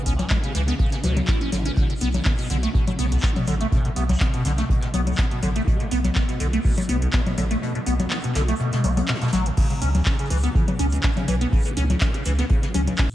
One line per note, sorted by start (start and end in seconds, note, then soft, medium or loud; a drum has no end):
0.06 0.24 C#2 medium
0.06 0.13 C#4 loud
0.06 kick medium
0.06 closed hi-hat medium
0.06 open hi-hat loud
0.19 0.25 C#2 medium
0.19 snare soft
0.19 closed hi-hat medium
0.19 low conga medium
0.30 0.38 G#3 loud
0.30 kick loud
0.30 snare loud
0.30 clap loud
0.30 closed hi-hat medium
0.44 0.53 C#3 medium
0.44 closed hi-hat soft
0.55 0.72 C#2 loud
0.55 0.62 E3 loud
0.55 snare soft
0.55 closed hi-hat medium
0.55 open hi-hat loud
0.68 0.74 B3 medium
0.68 snare medium
0.68 closed hi-hat medium
0.79 0.90 C#3 medium
0.79 kick loud
0.79 closed hi-hat medium
0.92 0.96 C#3 medium
0.92 snare medium
0.92 closed hi-hat medium
1.04 1.21 C#2 loud
1.04 1.18 B2 medium
1.04 closed hi-hat medium
1.04 open hi-hat loud
1.04 low conga medium
1.17 1.20 E3 medium
1.17 closed hi-hat medium
1.17 low conga medium
1.27 1.39 E4 medium
1.27 kick loud
1.27 snare loud
1.27 clap loud
1.27 closed hi-hat medium
1.41 1.51 C#4 medium
1.41 closed hi-hat soft
1.52 1.70 G#1 medium
1.52 1.57 D3 medium
1.52 closed hi-hat medium
1.52 open hi-hat loud
1.52 low conga medium
1.65 1.72 C#4 medium
1.65 closed hi-hat medium
1.77 1.88 B2 medium
1.77 kick loud
1.77 closed hi-hat medium
1.90 1.94 B2 medium
1.90 closed hi-hat soft
2.00 2.19 B1 loud
2.00 2.08 B3 loud
2.00 closed hi-hat medium
2.00 open hi-hat loud
2.14 2.21 B1 medium
2.14 snare soft
2.14 closed hi-hat medium
2.14 low conga medium
2.25 2.33 B3 medium
2.25 kick loud
2.25 snare loud
2.25 clap loud
2.25 closed hi-hat medium
2.39 2.48 B2 medium
2.39 closed hi-hat soft
2.50 2.67 B1 loud
2.50 2.57 D3 loud
2.50 closed hi-hat medium
2.50 open hi-hat loud
2.63 2.69 A3 loud
2.63 closed hi-hat medium
2.74 2.85 B2 medium
2.74 kick loud
2.74 closed hi-hat medium
2.87 2.91 B2 medium
2.87 closed hi-hat medium
2.87 low conga medium
2.99 3.16 B1 loud
2.99 3.06 B3 loud
2.99 closed hi-hat medium
2.99 open hi-hat loud
3.12 3.18 B1 medium
3.12 closed hi-hat soft
3.12 closed hi-hat medium
3.23 3.30 B3 medium
3.23 kick loud
3.23 snare loud
3.23 clap loud
3.23 closed hi-hat medium
3.36 3.46 B2 medium
3.36 closed hi-hat soft
3.36 low conga medium
3.47 3.65 A1 medium
3.47 3.55 D3 loud
3.47 closed hi-hat medium
3.47 open hi-hat loud
3.47 low conga medium
3.61 3.67 A3 loud
3.61 closed hi-hat medium
3.72 3.83 B2 medium
3.72 kick loud
3.72 closed hi-hat medium
3.85 3.89 B2 medium
3.85 closed hi-hat soft
3.96 4.14 B1 loud
3.96 4.04 B3 loud
3.96 closed hi-hat medium
3.96 open hi-hat loud
4.09 4.16 B1 medium
4.09 snare soft
4.09 closed hi-hat medium
4.09 low conga medium
4.20 4.28 B3 medium
4.20 kick loud
4.20 snare loud
4.20 clap loud
4.20 closed hi-hat medium
4.34 4.43 B2 medium
4.34 closed hi-hat soft
4.45 4.63 B1 loud
4.45 4.52 D3 loud
4.45 snare soft
4.45 closed hi-hat medium
4.45 open hi-hat loud
4.58 4.64 A3 medium
4.58 snare medium
4.58 closed hi-hat medium
4.69 4.80 B2 medium
4.69 kick loud
4.69 closed hi-hat medium
4.82 4.86 B2 medium
4.82 snare soft
4.82 closed hi-hat medium
4.94 5.11 B1 loud
4.94 5.01 B3 loud
4.94 closed hi-hat medium
4.94 open hi-hat loud
4.94 low conga medium
5.07 5.13 B1 medium
5.07 closed hi-hat medium
5.07 low conga loud
5.18 5.26 B3 medium
5.18 kick loud
5.18 snare loud
5.18 clap loud
5.18 closed hi-hat medium
5.31 5.41 B2 medium
5.31 closed hi-hat soft
5.43 5.60 A1 medium
5.43 5.50 D3 loud
5.43 closed hi-hat medium
5.43 open hi-hat loud
5.43 low conga loud
5.56 5.62 A3 loud
5.56 closed hi-hat medium
5.67 5.78 B2 medium
5.67 kick loud
5.67 closed hi-hat medium
5.80 5.84 B2 medium
5.80 closed hi-hat soft
5.91 6.09 B1 loud
5.91 5.99 B3 loud
5.91 closed hi-hat medium
5.91 open hi-hat loud
6.04 6.11 B1 medium
6.04 snare soft
6.04 closed hi-hat medium
6.04 low conga medium
6.15 6.23 B3 medium
6.15 kick loud
6.15 snare loud
6.15 clap loud
6.15 closed hi-hat medium
6.29 6.38 B2 medium
6.29 closed hi-hat medium
6.40 6.58 B1 loud
6.40 6.47 D3 loud
6.40 closed hi-hat medium
6.40 open hi-hat loud
6.53 6.59 A3 loud
6.53 closed hi-hat medium
6.65 6.75 B2 medium
6.65 kick loud
6.65 closed hi-hat medium
6.78 6.81 B2 medium
6.78 closed hi-hat medium
6.78 low conga loud
6.89 7.07 B1 medium
6.89 6.96 B3 medium
6.89 closed hi-hat medium
6.89 open hi-hat loud
7.02 7.08 B1 medium
7.02 closed hi-hat medium
7.13 7.21 B3 medium
7.13 kick loud
7.13 snare loud
7.13 clap loud
7.13 closed hi-hat medium
7.26 7.36 B2 medium
7.26 closed hi-hat soft
7.26 closed hi-hat medium
7.26 low conga medium
7.37 7.55 A1 medium
7.37 7.45 D3 loud
7.37 closed hi-hat medium
7.37 open hi-hat loud
7.37 low conga loud
7.51 7.57 A3 loud
7.51 closed hi-hat medium
7.62 7.73 B2 medium
7.62 closed hi-hat medium
7.75 7.79 B2 medium
7.75 closed hi-hat soft
7.86 8.04 B1 loud
7.86 7.94 B3 loud
7.86 closed hi-hat medium
7.86 open hi-hat loud
8.00 8.06 B1 medium
8.00 snare soft
8.00 closed hi-hat medium
8.00 low conga loud
8.10 8.18 B3 medium
8.10 snare loud
8.10 clap loud
8.10 closed hi-hat medium
8.24 8.33 B2 medium
8.24 closed hi-hat medium
8.35 8.53 B1 loud
8.35 8.43 D3 loud
8.35 snare loud
8.35 clap soft
8.35 closed hi-hat medium
8.35 open hi-hat loud
8.48 8.55 A3 loud
8.48 closed hi-hat soft
8.48 closed hi-hat medium
8.60 8.71 B2 medium
8.60 closed hi-hat medium
8.73 8.86 B2 medium
8.73 snare loud
8.73 closed hi-hat medium
8.84 9.02 B1 loud
8.84 8.91 B3 medium
8.84 closed hi-hat soft
8.84 open hi-hat loud
8.84 low conga medium
8.97 9.01 B3 medium
8.97 closed hi-hat medium
8.97 low conga loud
9.08 9.13 B2 medium
9.08 snare loud
9.08 clap loud
9.08 closed hi-hat medium
9.15 snare medium
9.15 closed hi-hat medium
9.21 9.31 B2 medium
9.21 snare loud
9.21 closed hi-hat medium
9.21 closed hi-hat soft
9.28 snare loud
9.28 closed hi-hat medium
9.33 9.50 A1 medium
9.33 9.48 F#3 loud
9.33 snare loud
9.33 closed hi-hat medium
9.33 open hi-hat loud
9.33 low conga medium
9.46 9.50 C#3 medium
9.46 closed hi-hat medium
9.57 9.68 C#3 medium
9.57 kick loud
9.57 closed hi-hat medium
9.57 crash loud
9.70 9.74 C#3 medium
9.70 closed hi-hat soft
9.82 9.99 C#2 loud
9.82 9.89 C#4 loud
9.82 closed hi-hat medium
9.82 open hi-hat loud
9.95 10.01 C#2 medium
9.95 snare soft
9.95 closed hi-hat medium
9.95 low conga medium
10.05 10.13 C#4 medium
10.05 kick loud
10.05 snare loud
10.05 clap loud
10.05 closed hi-hat medium
10.19 10.29 C#3 medium
10.19 closed hi-hat medium
10.30 10.48 C#2 loud
10.30 10.38 E3 loud
10.30 closed hi-hat medium
10.30 open hi-hat loud
10.43 10.50 B3 loud
10.43 closed hi-hat medium
10.55 10.66 C#3 medium
10.55 kick loud
10.55 closed hi-hat medium
10.68 10.72 C#3 medium
10.68 closed hi-hat medium
10.68 low conga medium
10.79 10.97 C#2 loud
10.79 10.86 C#4 loud
10.79 closed hi-hat medium
10.79 open hi-hat loud
10.92 10.99 C#2 medium
10.92 closed hi-hat medium
10.92 closed hi-hat soft
11.03 11.11 C#4 medium
11.03 kick loud
11.03 snare loud
11.03 clap loud
11.03 closed hi-hat medium
11.16 11.26 C#3 medium
11.16 closed hi-hat soft
11.16 low conga medium
11.28 11.46 B1 medium
11.28 11.35 E3 loud
11.28 closed hi-hat medium
11.28 open hi-hat loud
11.28 low conga medium
11.41 11.47 B3 loud
11.41 closed hi-hat medium
11.52 11.63 C#3 medium
11.52 kick loud
11.52 closed hi-hat medium
11.66 11.69 C#3 medium
11.66 closed hi-hat soft
11.77 11.94 C#2 loud
11.77 11.84 C#4 loud
11.77 closed hi-hat medium
11.77 open hi-hat loud
11.90 11.96 C#2 medium
11.90 snare soft
11.90 closed hi-hat medium
11.90 low conga medium
12.01 12.08 C#4 medium
12.01 kick loud
12.01 snare loud
12.01 clap loud
12.01 closed hi-hat medium
12.14 12.24 C#3 medium
12.14 closed hi-hat medium
12.25 12.43 C#2 loud
12.25 12.33 E3 loud
12.25 snare soft
12.25 closed hi-hat medium
12.25 open hi-hat loud
12.39 12.45 B3 medium
12.39 snare medium
12.39 closed hi-hat medium
12.49 12.61 C#3 medium
12.49 kick loud
12.49 closed hi-hat medium
12.63 12.67 C#3 medium
12.63 snare medium
12.63 closed hi-hat medium
12.74 12.92 C#2 loud
12.74 12.82 C#4 loud
12.74 closed hi-hat medium
12.74 open hi-hat loud
12.74 low conga medium
12.87 12.94 C#2 medium
12.87 closed hi-hat medium
12.87 low conga medium
12.98 13.06 C#4 medium
12.98 kick loud
12.98 snare loud
12.98 clap loud
12.98 closed hi-hat medium